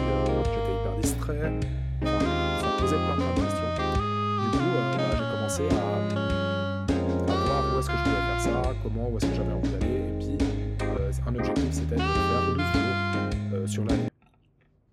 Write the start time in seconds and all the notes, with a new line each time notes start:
Already playing: C2 D#3 G#3 C4 D#4 F4 G4
0.26 A#3, ride
0.45 G#1, kick, ride
1.03 A#1, kick, snare, hi-hat pedal, ride
1.44 D#3 G#3 C4
1.62 C2, kick, ride
2.02 D#3 G#3 C4 D#4
2.20 D#2 G#3 C4 D#4 F4 G4, kick, snare, hi-hat pedal, ride
2.26 F4
2.59 D#2 G4, ride
2.78 F2, kick, ride
2.83 G#4
3.18 C4, snare
3.36 G2, kick, snare, hi-hat pedal, ride
3.41 D#4
3.57 F2
3.76 D#2 G#3 C4 D#4 F4 G4, ride
3.95 G#2, kick, ride
4.00 G#4
4.39 G4
4.53 C3, kick, snare, hi-hat pedal, ride
4.59 F4
4.93 F3 G#3 C#4, ride
4.98 D#4
5.12 A#2, kick, ride
5.19 C#4
5.32 G#2
5.53 F2
5.57 F3
5.70 G#2 F3 G#3 C#4, kick, snare, hi-hat pedal, ride
5.77 G#3
6.10 ride
6.16 C#4
6.30 G2, kick, ride
6.88 F2 G#3 C4 C#4 F4 A#4, kick, snare, hi-hat pedal, ride
7.08 snare
7.28 G4, snare, ride
7.46 C#2, kick, ride
7.89 F4
8.05 A#1, kick, snare, hi-hat pedal, ride
8.44 F3 G#3 C#4, snare
8.64 G#1, kick, ride
9.22 A#1 F3 G#3 C#4, kick, snare, hi-hat pedal, ride
9.63 snare
9.81 F1 D#3 G#3 C4, kick, ride
10.40 G#1, kick, snare, hi-hat pedal, ride
10.79 G#3 C4 D#4 F4 G4, ride
10.98 C2, kick
11.38 C2 G#3 C4 D#4 F4 G4
11.56 D#2, kick, snare, hi-hat pedal, ride
11.77 snare
11.96 G4, snare
12.15 F2 D#3 G#3 C4, kick, ride
12.59 F4
12.73 G2, kick, snare, hi-hat pedal, ride
13.13 D#3 G#3 C4, ride
13.32 G#2, kick, ride
13.89 A#2 D#3 G#3 C4, kick, snare, hi-hat pedal, ride